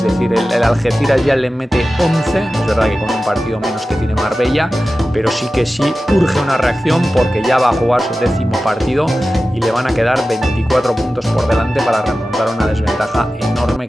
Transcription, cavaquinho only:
Already playing: F#4 A#4 C#5
0.36 F#4 A#4 C#5
0.90 E4 A4 C#5
1.99 F#4 A4 D5
2.13 F#4 A4 D5
2.54 F#4 A4 D5
2.67 F#4 A4 D5
3.06 F#4 A4 D5
3.62 F#4 A4 B4
4.16 F#4 A4 D5
4.30 F#4 A4 D5
4.71 F#4 A4 D5
4.85 F#4 A4 D5
5.25 F#4 A4 D5
5.79 F#4 A4 D5
6.34 F#4 A4 C5
6.48 F#4 A4 C5
6.89 F#4 A4 B4
7.02 F#4 A4 C5
7.43 F#4 A4 C5
7.99 F#4 A4 C5
8.52 F#4 A4 C5
8.67 F#4 A4 C5
9.07 F#4 A4 C5
9.21 F#4 A4 C5
9.62 F#4 A4 C5
10.16 F#4 A4 C5
10.71 F#4 A4 D5
10.84 F#4 A4 D5
11.25 F#4 A4 D5
11.39 F#4 A4 D5
11.79 F#4 A4 D5
12.33 F#4 A4 E5
12.87 F#4 A4 D5
13.01 F#4 A4 D5
13.42 F#4 A4 D5
13.56 F#4 A4 D5

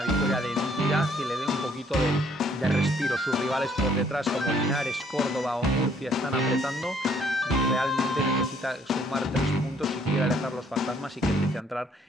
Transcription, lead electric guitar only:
Already playing: F5
0.34 D5
2.72 D6
2.85 A#5
3.02 G5
3.17 F5
3.35 D5
3.51 A#4
3.65 B4
4.28 E5
4.41 G5
4.54 A5
4.63 B5
4.75 D6
5.01 B5
6.39 A#5
6.83 C6
7.08 A#5
7.21 G5
7.42 D5
7.55 C5

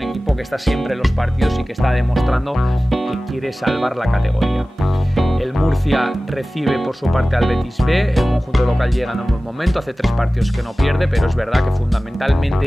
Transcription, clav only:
1.80 B2
2.17 A#2
2.54 B2
4.05 A#2
4.80 F#2
5.18 E2
5.55 F#2
7.05 E2
7.79 B2
8.17 A#2
8.54 B2
10.04 A#2
10.79 F#2
11.18 E2
11.54 F#2
12.29 E2
12.52 F#2

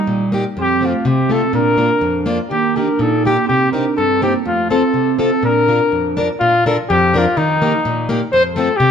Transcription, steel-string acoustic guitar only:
0.07 A#2
0.32 A#3 D#4 G4
0.57 F2
0.81 A3 C4 F4
1.05 C3
1.30 A3 C4 F4
1.53 A#2
1.78 A#3 D4 F4
2.01 F2
2.26 A#3 D4 F4
2.51 D#3
2.76 A#3 D#4 G4
2.99 A#2
3.25 A#3 D#4 G4
3.49 C3
3.73 C4 D#4 G4
3.98 G2
4.22 C4 D#4 G4
4.46 F2
4.71 C4 F4 A4
4.94 C3
5.19 C4 F4 A4
5.43 A#2
5.68 D4 F4 A#4
5.92 F2
6.17 D4 F4 A#4
6.41 A#2
6.66 D4 F4 A#4
6.90 F2
7.14 D4 F4 A#4
7.37 D#3
7.62 A#3 D#4 G4
7.85 A#2
8.09 A#3 D#4 G4
8.33 F2
8.56 A3 C4 F4
8.80 C3

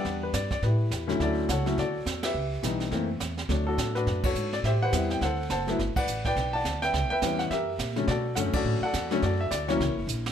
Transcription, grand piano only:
Already playing: G3 B3 D4 G4 B4 D5 F#5
0.23 B4
0.34 D5
0.52 D5
0.64 E4 G4 B4
1.07 D2 F#3 A3 C#4 E4
1.22 F#4 A4 D5
1.50 A4 C#5 F#5
1.65 F#3 A3 C#4 E4
1.79 F#4 A4 D5
2.25 G4 B4 E5
2.63 E3 G3 B3 D#4
2.91 E3 A3 A#3 C4
3.49 F#3 A3 D4 C#5
3.67 D4 F#4 A4
3.95 D4 F#4 B4
4.25 F#4 A4 C#5
4.54 D5
4.65 G4 C5 E5
4.82 B4 C5 F#5
4.92 G3 B3 C4 E4
5.11 G5
5.23 A4 C5 F#5
5.51 C5 F#5 A5
5.67 F#3 A3 B3 E4
5.96 B4 D5 F#5
6.25 B4 D5 G5
6.53 D5 F#5 A5
6.82 B4 E5 G5
7.10 B4 E5 G5
7.22 E3 G3 B3 C#4
7.39 F#5
7.51 G4 A#4 E5
7.96 D3 F#3 A3 C#4
8.08 F#4 A4 D5
8.36 D3 F#3 A3 C#4 F#5
8.54 F#4 A4 D5
8.83 A4 D5 F#5
9.11 D3 F#3 A3 C#4
9.23 F#4 A4 D5
9.41 E5
9.51 D5
9.68 E3 F#3 A#3 C#4 E4 A#4 C#5

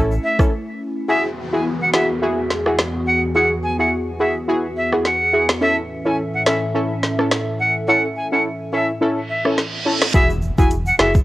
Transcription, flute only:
0.24 E5
1.09 E5
1.53 G#5
1.81 F#5
1.94 E5
3.07 F#5
3.35 F#5
3.63 G#5
3.79 F#5
4.20 E5
4.77 E5
5.05 F#5
5.62 E5
6.06 G#5
6.34 F#5
6.46 E5
7.60 F#5
7.88 F#5
8.16 G#5
8.32 F#5
8.73 E5
9.29 E5
10.14 E5
10.58 G#5
10.87 F#5
10.99 E5

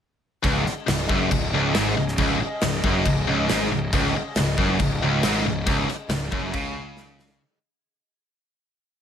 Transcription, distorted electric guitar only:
0.43 C#2
0.65 muted distorted electric guitar stroke
0.87 C#2
1.09 F#2
1.31 C#2
1.54 C#2
1.75 G#2
1.97 C#2
2.19 C#2
2.40 muted distorted electric guitar stroke
2.63 C#2
2.84 F#2
3.06 C#2
3.27 C#2
3.48 G#2
3.72 C#2
3.93 C#2
4.16 muted distorted electric guitar stroke
4.37 C#2
4.58 F#2
4.79 C#2
5.03 C#2
5.24 G#2
5.46 C#2
5.66 C#2
5.89 muted distorted electric guitar stroke
6.10 C#2
6.32 F#2
6.54 C#3

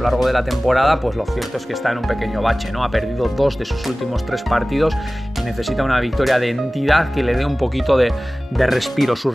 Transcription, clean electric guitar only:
Already playing: A#3 C#4 F4
0.22 C5
0.52 F4
0.83 C#4
1.13 F4
1.43 C#4
1.73 F4
2.04 G#3
2.34 F4
2.64 C5
2.95 F4
3.25 C4
3.55 F4
3.85 C4
4.16 F4
4.46 G#3
4.77 G#4
5.07 D#5
5.37 G#4
5.67 D#4
5.98 G#4
6.28 D#4
6.58 G#4
6.89 C#3
7.19 F4
7.49 C#5
7.79 F4
8.10 C#4
8.40 F4
8.70 C#4
9.01 F4

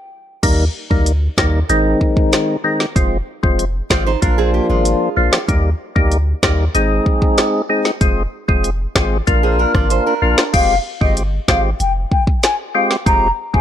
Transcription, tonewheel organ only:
0.43 D#3 G3 A#3 D#4
0.90 D#3 G3 A#3 D#4
1.38 D#3 G3 A#3 D#4
1.69 D#3 G#3 C4 D#4
2.64 D#3 G#3 C4 D#4
2.96 F3 G#3 C4 F4
3.43 F3 G#3 C4 F4
3.90 F3 G#3 C4 F4
4.22 F3 A#3 D4 F4
5.17 F3 A#3 D4 F4
5.48 G3 A#3 D#4 G4
5.96 G3 A#3 D#4 G4
6.43 G3 A#3 D#4 G4
6.75 G#3 C4 D#4 G#4
7.69 G#3 C4 D#4 G#4
8.01 G#3 C4 F4 G#4
8.48 G#3 C4 F4 G#4
8.95 G#3 C4 F4 G#4
9.27 A#3 D4 F4 A#4
10.22 A#3 D4 F4 A#4
10.53 G#3 C4 F4 G4
11.01 G#3 C4 F4 G4
11.48 G#3 C4 F4 G4
12.75 G#3 C4 F4 G4
13.06 G#3 C4 F4 G4
13.53 G#3 C4 F4 G4

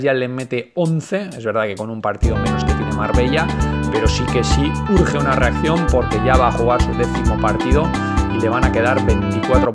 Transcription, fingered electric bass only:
2.22 G1
2.45 D2
3.14 D2
4.05 G1
4.28 D2
4.97 D2
5.88 E1
6.11 B1
6.80 B1
7.71 C2
7.95 G2
8.62 G2
9.54 G2

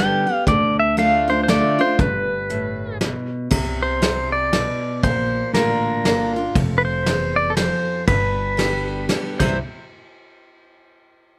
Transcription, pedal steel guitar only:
Already playing: G5
0.48 D5
0.79 E5
0.99 F5
1.30 C5
1.43 C5
1.50 D5
1.81 C5
2.01 B4
3.83 C5
4.32 D5
5.04 C5
5.54 A#4
6.78 B4
6.85 C5
7.36 D5
7.50 A4
7.57 C5
8.08 B4
9.40 C5

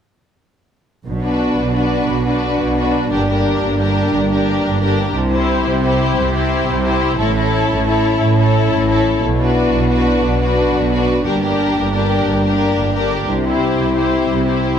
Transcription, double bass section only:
1.06 B1
1.57 B1
2.08 B1
2.60 B1
3.11 G1
3.62 G1
4.13 G1
4.65 G1
5.15 C2
5.66 C2
6.17 C2
6.69 C2
7.19 A1
7.70 A1
8.22 A1
8.72 A1
9.23 B1
9.73 B1
10.24 B1
10.75 B1
11.25 G1
11.76 G1
12.27 G1
12.77 G1
13.29 C2
13.79 C2
14.30 C2

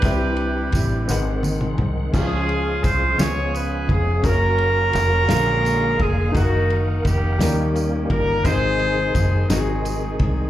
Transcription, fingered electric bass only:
0.03 C2
0.73 A1
1.09 G#1
1.79 C2
2.14 C#2
2.84 C2
3.19 C#2
3.89 F1
4.24 F#1
4.95 F1
5.30 A#1
6.00 F1
6.35 F#1
7.05 F1
7.39 D#2
8.10 G1
8.45 G#1
9.15 F#1
9.49 G#1
10.20 C2

